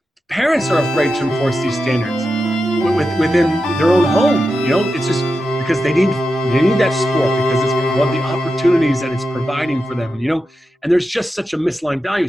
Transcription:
0.56 cello C3, viola E4, violin G5 E6
0.93 cello D3, viola F4
1.29 cello C3, viola G4, violin E5 C6
1.49 viola F4
1.67 cello B2, viola E4, violin D6
1.87 viola D4
2.05 cello A2, viola C4, violin F5 C6
2.25 viola D4
2.44 viola E4
2.64 viola F4
2.83 cello G2, viola E4, violin G5 B5
3.23 cello F2
3.63 cello G2, viola D4, violin A5 D6
4.06 cello A2, violin G5
4.27 violin F5
4.50 cello B2, viola G4, violin E5 E6
4.96 cello C3, viola F4, violin D6
5.44 cello C3, viola G4, violin E5 C6

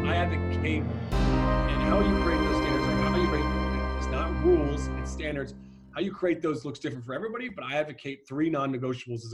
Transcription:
Already playing: double bass section F1, grand piano C3, french horn section A3 F4, viola section A3 A4, clarinet F4, oboe A4
0.09 cello section F2
0.60 cello section A#2
1.11 double bass section C2, cello section C2, grand piano C2, viola section G3 D#4, french horn section G3 D#4, clarinet D#4, oboe G4, violin section C5 C6, flute C6, concert bass drum, crash
1.19 grand piano C3
1.26 grand piano G3
1.33 grand piano D#4
1.40 grand piano C5
1.48 grand piano D#5

